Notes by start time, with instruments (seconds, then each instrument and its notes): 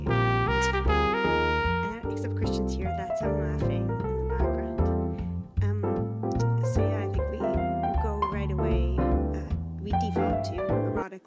0.06 upright bass A#1, upright piano G3 C4 F4 A#4, trumpet G4
0.46 upright bass C2, trumpet A#4
0.73 trumpet G4
0.85 upright bass D2, upright piano G3 C4 F4 A#4, trumpet G#4
1.10 trumpet A#4, muted upright bass stroke
1.24 upright bass D#2, upright piano F3 A#3 D#4 G#4
1.64 upright bass F2
1.89 muted upright bass stroke
2.03 upright bass G2, upright piano D4 G4 A4 A#4
2.42 upright bass C2, upright piano G3 C4 F4 A4
2.81 upright bass E2, upright piano F5
3.07 upright piano E5, muted upright bass stroke
3.20 upright bass D2, upright piano D4 G4 A4 A#4
3.25 upright piano D5
3.60 upright bass A1, upright piano G3 C4 F4 C5
3.89 upright piano A#4
4.00 upright bass C2
4.04 upright piano A4
4.30 upright piano A#4
4.39 upright bass D2, upright piano F3 A#3 E4 G4
4.44 upright piano C5
4.78 upright bass E2, upright piano G3 C4 F4 A4
5.18 upright bass F2
5.44 muted upright bass stroke
5.57 upright bass G2
5.83 upright piano G3 C4 F4 A4
5.96 upright bass A2
6.23 upright piano G3 C4 F4 G4
6.35 upright bass A#2
6.39 upright piano A#4
6.63 upright piano C5
6.75 upright bass G2, upright piano E3 A3 D4 G4 D5
7.03 upright piano G4
7.14 upright bass D2
7.19 upright piano C5
7.40 upright piano G3 C4 F4 A#4 E5
7.54 upright bass E2, upright piano F5
7.83 upright piano G5
7.94 upright bass D2, upright piano A5
8.22 upright piano C6
8.32 upright bass D2
8.58 upright piano F3 A#3 E4 A4
8.71 upright bass C2
8.98 upright piano D3 G3 C4 F4
9.11 upright bass D2, upright piano E3 A3 D4
9.50 upright bass E2
9.90 upright bass F2, upright piano G5
10.16 upright piano E3 A3 D4 G4 F5
10.30 upright bass G2, upright piano E5
10.55 upright piano D5, muted upright bass stroke
10.69 upright bass A2, upright piano E3 A3 D4 G4 C5
10.95 upright piano A#4, muted upright bass stroke